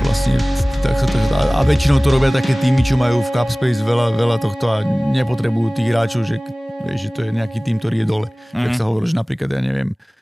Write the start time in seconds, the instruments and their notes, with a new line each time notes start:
Already playing: analog synth bass F#1, violin section C#4, downlifter
0.04 ride
0.25 ride
0.39 analog synth bass F#1, ride
0.59 kick
0.74 ride
1.08 snare, ride
1.42 ride
1.62 analog synth bass C#2, ride
1.76 kick, ride
2.10 analog synth bass F#1, ride
2.43 snare, ride
2.64 ride
2.78 kick, ride